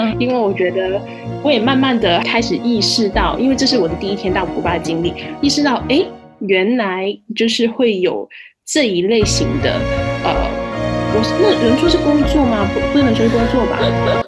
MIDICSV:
0, 0, Header, 1, 13, 480
1, 0, Start_track
1, 0, Tempo, 759494
1, 66, Time_signature, 4, 2, 24, 8
1, 8985, End_track
2, 0, Start_track
2, 0, Title_t, "Flute"
2, 0, Program_c, 0, 73
2, 5826, Note_on_c, 0, 73, 105
2, 6779, Note_on_c, 0, 75, 91
2, 6788, Note_off_c, 0, 73, 0
2, 7744, Note_on_c, 0, 73, 106
2, 7753, Note_off_c, 0, 75, 0
2, 8466, Note_on_c, 0, 71, 93
2, 8476, Note_off_c, 0, 73, 0
2, 8706, Note_off_c, 0, 71, 0
2, 8709, Note_on_c, 0, 70, 91
2, 8985, Note_off_c, 0, 70, 0
2, 8985, End_track
3, 0, Start_track
3, 0, Title_t, "Trumpet"
3, 0, Program_c, 1, 56
3, 5823, Note_on_c, 1, 73, 89
3, 7719, Note_off_c, 1, 73, 0
3, 7739, Note_on_c, 1, 73, 101
3, 8985, Note_off_c, 1, 73, 0
3, 8985, End_track
4, 0, Start_track
4, 0, Title_t, "Violin section"
4, 0, Program_c, 2, 48
4, 60, Note_on_c, 2, 77, 48
4, 1958, Note_off_c, 2, 77, 0
4, 1988, Note_on_c, 2, 78, 54
4, 3882, Note_off_c, 2, 78, 0
4, 5832, Note_on_c, 2, 73, 95
4, 6764, Note_off_c, 2, 73, 0
4, 6780, Note_on_c, 2, 75, 114
4, 7724, Note_off_c, 2, 75, 0
4, 7749, Note_on_c, 2, 73, 95
4, 8467, Note_off_c, 2, 73, 0
4, 8471, Note_on_c, 2, 71, 102
4, 8703, Note_on_c, 2, 70, 110
4, 8709, Note_off_c, 2, 71, 0
4, 8985, Note_off_c, 2, 70, 0
4, 8985, End_track
5, 0, Start_track
5, 0, Title_t, "Violin section"
5, 0, Program_c, 3, 48
5, 54, Note_on_c, 3, 73, 44
5, 3875, Note_off_c, 3, 73, 0
5, 5821, Note_on_c, 3, 73, 95
5, 6758, Note_off_c, 3, 73, 0
5, 6780, Note_on_c, 3, 75, 106
5, 7737, Note_on_c, 3, 73, 103
5, 7743, Note_off_c, 3, 75, 0
5, 8462, Note_off_c, 3, 73, 0
5, 8462, Note_on_c, 3, 71, 88
5, 8699, Note_off_c, 3, 71, 0
5, 8703, Note_on_c, 3, 70, 101
5, 8985, Note_off_c, 3, 70, 0
5, 8985, End_track
6, 0, Start_track
6, 0, Title_t, "Pipe organ"
6, 0, Program_c, 4, 19
6, 5808, Note_on_c, 4, 77, 75
6, 5812, Note_on_c, 4, 65, 77
6, 5814, Note_on_c, 4, 70, 69
6, 5815, Note_on_c, 4, 61, 77
6, 7712, Note_off_c, 4, 77, 0
6, 7714, Note_off_c, 4, 65, 0
6, 7715, Note_off_c, 4, 61, 0
6, 7715, Note_off_c, 4, 70, 0
6, 7743, Note_on_c, 4, 65, 77
6, 7745, Note_on_c, 4, 61, 82
6, 7747, Note_on_c, 4, 82, 80
6, 7749, Note_on_c, 4, 77, 85
6, 8985, Note_off_c, 4, 61, 0
6, 8985, Note_off_c, 4, 65, 0
6, 8985, Note_off_c, 4, 77, 0
6, 8985, Note_off_c, 4, 82, 0
6, 8985, End_track
7, 0, Start_track
7, 0, Title_t, "Viola section"
7, 0, Program_c, 5, 48
7, 68, Note_on_c, 5, 65, 49
7, 179, Note_off_c, 5, 65, 0
7, 192, Note_on_c, 5, 61, 43
7, 239, Note_off_c, 5, 61, 0
7, 316, Note_on_c, 5, 58, 40
7, 362, Note_off_c, 5, 58, 0
7, 434, Note_on_c, 5, 65, 50
7, 542, Note_off_c, 5, 65, 0
7, 559, Note_on_c, 5, 61, 36
7, 604, Note_off_c, 5, 61, 0
7, 682, Note_on_c, 5, 58, 40
7, 727, Note_off_c, 5, 58, 0
7, 805, Note_on_c, 5, 65, 64
7, 908, Note_off_c, 5, 65, 0
7, 924, Note_on_c, 5, 61, 47
7, 968, Note_off_c, 5, 61, 0
7, 1037, Note_on_c, 5, 65, 49
7, 1143, Note_off_c, 5, 65, 0
7, 1156, Note_on_c, 5, 61, 41
7, 1202, Note_off_c, 5, 61, 0
7, 1277, Note_on_c, 5, 58, 43
7, 1323, Note_off_c, 5, 58, 0
7, 1398, Note_on_c, 5, 65, 51
7, 1504, Note_off_c, 5, 65, 0
7, 1523, Note_on_c, 5, 61, 45
7, 1567, Note_off_c, 5, 61, 0
7, 1650, Note_on_c, 5, 58, 45
7, 1693, Note_off_c, 5, 58, 0
7, 1761, Note_on_c, 5, 65, 63
7, 1866, Note_off_c, 5, 65, 0
7, 1889, Note_on_c, 5, 61, 52
7, 1932, Note_off_c, 5, 61, 0
7, 2000, Note_on_c, 5, 63, 57
7, 2105, Note_off_c, 5, 63, 0
7, 2112, Note_on_c, 5, 61, 40
7, 2159, Note_off_c, 5, 61, 0
7, 2232, Note_on_c, 5, 58, 41
7, 2279, Note_off_c, 5, 58, 0
7, 2344, Note_on_c, 5, 63, 58
7, 2456, Note_off_c, 5, 63, 0
7, 2471, Note_on_c, 5, 61, 38
7, 2518, Note_off_c, 5, 61, 0
7, 2600, Note_on_c, 5, 58, 40
7, 2645, Note_off_c, 5, 58, 0
7, 2728, Note_on_c, 5, 63, 59
7, 2829, Note_off_c, 5, 63, 0
7, 2857, Note_on_c, 5, 61, 36
7, 2899, Note_off_c, 5, 61, 0
7, 2976, Note_on_c, 5, 63, 53
7, 3074, Note_off_c, 5, 63, 0
7, 3089, Note_on_c, 5, 61, 47
7, 3133, Note_off_c, 5, 61, 0
7, 3207, Note_on_c, 5, 58, 43
7, 3251, Note_off_c, 5, 58, 0
7, 3340, Note_on_c, 5, 63, 43
7, 3436, Note_off_c, 5, 63, 0
7, 3454, Note_on_c, 5, 61, 36
7, 3496, Note_off_c, 5, 61, 0
7, 3578, Note_on_c, 5, 58, 37
7, 3619, Note_off_c, 5, 58, 0
7, 3687, Note_on_c, 5, 63, 49
7, 3789, Note_off_c, 5, 63, 0
7, 3807, Note_on_c, 5, 61, 36
7, 3851, Note_off_c, 5, 61, 0
7, 5824, Note_on_c, 5, 73, 71
7, 5825, Note_on_c, 5, 77, 76
7, 5874, Note_off_c, 5, 73, 0
7, 5876, Note_off_c, 5, 77, 0
7, 6068, Note_on_c, 5, 77, 62
7, 6069, Note_on_c, 5, 73, 63
7, 6119, Note_off_c, 5, 77, 0
7, 6120, Note_off_c, 5, 73, 0
7, 6304, Note_on_c, 5, 73, 68
7, 6306, Note_on_c, 5, 77, 64
7, 6354, Note_off_c, 5, 73, 0
7, 6356, Note_off_c, 5, 77, 0
7, 6536, Note_on_c, 5, 77, 62
7, 6541, Note_on_c, 5, 73, 65
7, 6587, Note_off_c, 5, 77, 0
7, 6592, Note_off_c, 5, 73, 0
7, 6777, Note_on_c, 5, 73, 66
7, 6778, Note_on_c, 5, 77, 60
7, 6827, Note_off_c, 5, 73, 0
7, 6829, Note_off_c, 5, 77, 0
7, 7023, Note_on_c, 5, 73, 68
7, 7023, Note_on_c, 5, 77, 72
7, 7073, Note_off_c, 5, 73, 0
7, 7073, Note_off_c, 5, 77, 0
7, 7264, Note_on_c, 5, 73, 69
7, 7265, Note_on_c, 5, 77, 60
7, 7314, Note_off_c, 5, 73, 0
7, 7315, Note_off_c, 5, 77, 0
7, 7493, Note_on_c, 5, 77, 68
7, 7496, Note_on_c, 5, 73, 69
7, 7544, Note_off_c, 5, 77, 0
7, 7547, Note_off_c, 5, 73, 0
7, 7722, Note_on_c, 5, 77, 76
7, 7725, Note_on_c, 5, 73, 75
7, 7772, Note_off_c, 5, 77, 0
7, 7775, Note_off_c, 5, 73, 0
7, 7972, Note_on_c, 5, 73, 77
7, 7974, Note_on_c, 5, 77, 76
7, 8023, Note_off_c, 5, 73, 0
7, 8024, Note_off_c, 5, 77, 0
7, 8220, Note_on_c, 5, 73, 72
7, 8225, Note_on_c, 5, 77, 74
7, 8271, Note_off_c, 5, 73, 0
7, 8275, Note_off_c, 5, 77, 0
7, 8461, Note_on_c, 5, 73, 79
7, 8464, Note_on_c, 5, 77, 81
7, 8511, Note_off_c, 5, 73, 0
7, 8514, Note_off_c, 5, 77, 0
7, 8698, Note_on_c, 5, 77, 84
7, 8700, Note_on_c, 5, 73, 71
7, 8748, Note_off_c, 5, 77, 0
7, 8750, Note_off_c, 5, 73, 0
7, 8940, Note_on_c, 5, 77, 86
7, 8941, Note_on_c, 5, 73, 74
7, 8985, Note_off_c, 5, 73, 0
7, 8985, Note_off_c, 5, 77, 0
7, 8985, End_track
8, 0, Start_track
8, 0, Title_t, "French horn section"
8, 0, Program_c, 6, 60
8, 66, Note_on_c, 6, 65, 42
8, 67, Note_on_c, 6, 61, 42
8, 1961, Note_off_c, 6, 65, 0
8, 1995, Note_on_c, 6, 66, 52
8, 3881, Note_off_c, 6, 61, 0
8, 3910, Note_off_c, 6, 66, 0
8, 5818, Note_on_c, 6, 61, 102
8, 6757, Note_off_c, 6, 61, 0
8, 6779, Note_on_c, 6, 63, 113
8, 7738, Note_on_c, 6, 61, 116
8, 7743, Note_off_c, 6, 63, 0
8, 8462, Note_off_c, 6, 61, 0
8, 8466, Note_on_c, 6, 59, 97
8, 8706, Note_off_c, 6, 59, 0
8, 8717, Note_on_c, 6, 58, 120
8, 8985, Note_off_c, 6, 58, 0
8, 8985, End_track
9, 0, Start_track
9, 0, Title_t, "Trombone section"
9, 0, Program_c, 7, 61
9, 59, Note_on_c, 7, 53, 41
9, 60, Note_on_c, 7, 58, 47
9, 1957, Note_off_c, 7, 53, 0
9, 1985, Note_on_c, 7, 51, 53
9, 3878, Note_off_c, 7, 58, 0
9, 3880, Note_off_c, 7, 51, 0
9, 5819, Note_on_c, 7, 58, 78
9, 5825, Note_on_c, 7, 53, 83
9, 7717, Note_off_c, 7, 58, 0
9, 7721, Note_off_c, 7, 53, 0
9, 7736, Note_on_c, 7, 61, 82
9, 7742, Note_on_c, 7, 53, 85
9, 8985, Note_off_c, 7, 53, 0
9, 8985, Note_off_c, 7, 61, 0
9, 8985, End_track
10, 0, Start_track
10, 0, Title_t, "Cello section"
10, 0, Program_c, 8, 48
10, 67, Note_on_c, 8, 46, 56
10, 115, Note_off_c, 8, 46, 0
10, 191, Note_on_c, 8, 46, 37
10, 238, Note_off_c, 8, 46, 0
10, 305, Note_on_c, 8, 46, 46
10, 353, Note_off_c, 8, 46, 0
10, 428, Note_on_c, 8, 46, 55
10, 476, Note_off_c, 8, 46, 0
10, 549, Note_on_c, 8, 46, 45
10, 596, Note_off_c, 8, 46, 0
10, 670, Note_on_c, 8, 46, 38
10, 717, Note_off_c, 8, 46, 0
10, 785, Note_on_c, 8, 46, 52
10, 833, Note_off_c, 8, 46, 0
10, 908, Note_on_c, 8, 46, 43
10, 956, Note_off_c, 8, 46, 0
10, 1023, Note_on_c, 8, 46, 64
10, 1072, Note_off_c, 8, 46, 0
10, 1138, Note_on_c, 8, 46, 43
10, 1188, Note_off_c, 8, 46, 0
10, 1262, Note_on_c, 8, 46, 40
10, 1311, Note_off_c, 8, 46, 0
10, 1378, Note_on_c, 8, 46, 57
10, 1427, Note_off_c, 8, 46, 0
10, 1503, Note_on_c, 8, 46, 47
10, 1552, Note_off_c, 8, 46, 0
10, 1619, Note_on_c, 8, 46, 42
10, 1668, Note_off_c, 8, 46, 0
10, 1740, Note_on_c, 8, 46, 61
10, 1789, Note_off_c, 8, 46, 0
10, 1860, Note_on_c, 8, 46, 46
10, 1909, Note_off_c, 8, 46, 0
10, 1979, Note_on_c, 8, 51, 65
10, 2028, Note_off_c, 8, 51, 0
10, 2100, Note_on_c, 8, 51, 37
10, 2149, Note_off_c, 8, 51, 0
10, 2217, Note_on_c, 8, 51, 50
10, 2267, Note_off_c, 8, 51, 0
10, 2333, Note_on_c, 8, 51, 59
10, 2383, Note_off_c, 8, 51, 0
10, 2454, Note_on_c, 8, 51, 50
10, 2505, Note_off_c, 8, 51, 0
10, 2574, Note_on_c, 8, 51, 39
10, 2624, Note_off_c, 8, 51, 0
10, 2693, Note_on_c, 8, 51, 61
10, 2744, Note_off_c, 8, 51, 0
10, 2818, Note_on_c, 8, 51, 43
10, 2868, Note_off_c, 8, 51, 0
10, 2937, Note_on_c, 8, 51, 63
10, 2987, Note_off_c, 8, 51, 0
10, 3060, Note_on_c, 8, 51, 47
10, 3109, Note_off_c, 8, 51, 0
10, 3174, Note_on_c, 8, 51, 44
10, 3224, Note_off_c, 8, 51, 0
10, 3297, Note_on_c, 8, 51, 48
10, 3347, Note_off_c, 8, 51, 0
10, 3424, Note_on_c, 8, 51, 37
10, 3472, Note_off_c, 8, 51, 0
10, 3541, Note_on_c, 8, 51, 35
10, 3590, Note_off_c, 8, 51, 0
10, 3657, Note_on_c, 8, 51, 51
10, 3706, Note_off_c, 8, 51, 0
10, 3782, Note_on_c, 8, 51, 34
10, 3831, Note_off_c, 8, 51, 0
10, 5819, Note_on_c, 8, 46, 77
10, 6246, Note_off_c, 8, 46, 0
10, 6305, Note_on_c, 8, 46, 101
10, 6729, Note_off_c, 8, 46, 0
10, 6786, Note_on_c, 8, 46, 91
10, 7209, Note_off_c, 8, 46, 0
10, 7256, Note_on_c, 8, 46, 76
10, 7684, Note_off_c, 8, 46, 0
10, 7740, Note_on_c, 8, 46, 84
10, 8166, Note_off_c, 8, 46, 0
10, 8229, Note_on_c, 8, 46, 97
10, 8651, Note_off_c, 8, 46, 0
10, 8704, Note_on_c, 8, 46, 111
10, 8985, Note_off_c, 8, 46, 0
10, 8985, End_track
11, 0, Start_track
11, 0, Title_t, "Double bass section"
11, 0, Program_c, 10, 48
11, 64, Note_on_c, 10, 34, 47
11, 112, Note_off_c, 10, 34, 0
11, 305, Note_on_c, 10, 34, 39
11, 353, Note_off_c, 10, 34, 0
11, 536, Note_on_c, 10, 34, 37
11, 586, Note_off_c, 10, 34, 0
11, 780, Note_on_c, 10, 34, 57
11, 829, Note_off_c, 10, 34, 0
11, 1025, Note_on_c, 10, 34, 62
11, 1074, Note_off_c, 10, 34, 0
11, 1263, Note_on_c, 10, 34, 49
11, 1311, Note_off_c, 10, 34, 0
11, 1504, Note_on_c, 10, 34, 43
11, 1552, Note_off_c, 10, 34, 0
11, 1741, Note_on_c, 10, 34, 64
11, 1790, Note_off_c, 10, 34, 0
11, 1979, Note_on_c, 10, 39, 55
11, 2029, Note_off_c, 10, 39, 0
11, 2215, Note_on_c, 10, 39, 43
11, 2265, Note_off_c, 10, 39, 0
11, 2455, Note_on_c, 10, 39, 43
11, 2505, Note_off_c, 10, 39, 0
11, 2697, Note_on_c, 10, 39, 59
11, 2747, Note_off_c, 10, 39, 0
11, 2935, Note_on_c, 10, 39, 60
11, 2986, Note_off_c, 10, 39, 0
11, 3175, Note_on_c, 10, 39, 39
11, 3225, Note_off_c, 10, 39, 0
11, 3423, Note_on_c, 10, 39, 35
11, 3472, Note_off_c, 10, 39, 0
11, 3670, Note_on_c, 10, 39, 48
11, 3717, Note_off_c, 10, 39, 0
11, 5827, Note_on_c, 10, 34, 84
11, 6250, Note_off_c, 10, 34, 0
11, 6308, Note_on_c, 10, 34, 85
11, 6730, Note_off_c, 10, 34, 0
11, 6789, Note_on_c, 10, 34, 85
11, 7211, Note_off_c, 10, 34, 0
11, 7265, Note_on_c, 10, 34, 79
11, 7689, Note_off_c, 10, 34, 0
11, 7737, Note_on_c, 10, 34, 76
11, 8165, Note_off_c, 10, 34, 0
11, 8222, Note_on_c, 10, 34, 97
11, 8647, Note_off_c, 10, 34, 0
11, 8698, Note_on_c, 10, 34, 105
11, 8985, Note_off_c, 10, 34, 0
11, 8985, End_track
12, 0, Start_track
12, 0, Title_t, "Impact"
12, 0, Program_c, 11, 103
12, 5827, Note_on_c, 11, 60, 83
12, 7746, Note_off_c, 11, 60, 0
12, 8985, End_track
13, 0, Start_track
13, 0, Title_t, "Taiko and cinematic ensemble drums"
13, 1988, Note_on_c, 9, 41, 61
13, 2051, Note_off_c, 9, 41, 0
13, 2707, Note_on_c, 9, 41, 32
13, 2770, Note_off_c, 9, 41, 0
13, 5832, Note_on_c, 9, 41, 97
13, 5895, Note_off_c, 9, 41, 0
13, 5953, Note_on_c, 9, 45, 54
13, 6016, Note_off_c, 9, 45, 0
13, 6067, Note_on_c, 9, 45, 55
13, 6131, Note_off_c, 9, 45, 0
13, 6187, Note_on_c, 9, 41, 86
13, 6250, Note_off_c, 9, 41, 0
13, 6305, Note_on_c, 9, 45, 62
13, 6368, Note_off_c, 9, 45, 0
13, 6542, Note_on_c, 9, 41, 78
13, 6605, Note_off_c, 9, 41, 0
13, 6898, Note_on_c, 9, 45, 53
13, 6961, Note_off_c, 9, 45, 0
13, 7021, Note_on_c, 9, 45, 68
13, 7085, Note_off_c, 9, 45, 0
13, 7379, Note_on_c, 9, 45, 57
13, 7442, Note_off_c, 9, 45, 0
13, 7496, Note_on_c, 9, 41, 87
13, 7560, Note_off_c, 9, 41, 0
13, 7735, Note_on_c, 9, 41, 100
13, 7799, Note_off_c, 9, 41, 0
13, 7858, Note_on_c, 9, 45, 54
13, 7921, Note_off_c, 9, 45, 0
13, 7980, Note_on_c, 9, 45, 68
13, 8043, Note_off_c, 9, 45, 0
13, 8096, Note_on_c, 9, 41, 87
13, 8159, Note_off_c, 9, 41, 0
13, 8221, Note_on_c, 9, 45, 69
13, 8285, Note_off_c, 9, 45, 0
13, 8461, Note_on_c, 9, 41, 90
13, 8524, Note_off_c, 9, 41, 0
13, 8825, Note_on_c, 9, 45, 53
13, 8888, Note_off_c, 9, 45, 0
13, 8947, Note_on_c, 9, 45, 77
13, 8985, Note_off_c, 9, 45, 0
13, 8985, End_track
0, 0, End_of_file